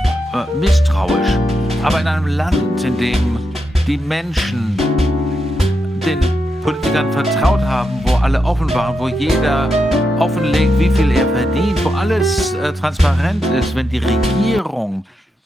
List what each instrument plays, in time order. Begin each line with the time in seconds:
0.04 upright bass D#2, grand piano G5, brush sweep, kick, snare
0.47 grand piano A#4
0.66 upright bass D2, grand piano D5, kick, snare, hi-hat pedal
1.08 grand piano G3 A#3 D4 F4 G5, muted upright bass stroke, snare
1.28 upright bass A#1, brush sweep, kick, snare
1.49 snare
1.70 snare
1.90 upright bass F2, kick, snare, hi-hat pedal
2.51 upright bass E2, grand piano G3 B3 D4 F#4, brush sweep, kick, snare
3.13 upright bass D2, kick, snare, hi-hat pedal
3.55 snare
3.75 upright bass D#2, brush sweep, kick, snare
4.37 upright bass G2, kick, snare, hi-hat pedal
4.78 grand piano D3 A3 C#4 E4 F#4, muted upright bass stroke, snare
4.98 upright bass D2, brush sweep, kick, snare
5.59 upright bass F#2, grand piano G4, kick, snare, hi-hat pedal
6.01 grand piano F4, snare
6.21 upright bass E2, grand piano F#4, brush sweep, kick, snare
6.65 grand piano A4
6.83 upright bass A1, grand piano A3 C#4 E4 F#4 C#5, kick, snare, hi-hat pedal
7.24 grand piano E5, snare
7.44 upright bass C2, grand piano D#5, brush sweep, kick, snare
8.06 upright bass A#1, kick, snare, hi-hat pedal
8.68 upright bass F1, grand piano D#5, brush sweep, kick, snare
9.11 grand piano G4
9.27 upright bass A1, grand piano A3 C4 D#4 G4 B4, kick, snare, hi-hat pedal
9.32 grand piano C5
9.71 grand piano D#5, snare
9.91 upright bass A#1, grand piano A3 C4 D4 F4 D5, brush sweep, kick, snare
10.37 grand piano C5
10.53 upright bass C2, grand piano A#4, kick, snare, hi-hat pedal
10.95 grand piano A4, snare
11.15 grand piano A3 C4 D4 E4 A#4, brush sweep, kick, snare
11.57 grand piano A4
11.76 upright bass F2, grand piano F4, kick, snare, hi-hat pedal
12.20 grand piano G4
12.38 upright bass F#2, grand piano F#4, brush sweep, kick, snare
12.99 upright bass E2, kick, snare, hi-hat pedal
13.42 grand piano A3 C4 E4 F#4, snare
13.61 upright bass D2, brush sweep, kick, snare
14.04 grand piano A3 C4 E4 F#4
14.23 upright bass C2, kick, snare, hi-hat pedal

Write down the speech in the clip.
äh, misstrauisch. Aber in einem Land, in dem die Menschen den Politikern vertraut haben, wo alle offen waren, wo jeder offenlegt, wie viel er verdient, wo alles äh, transparent ist, wenn die Regierung,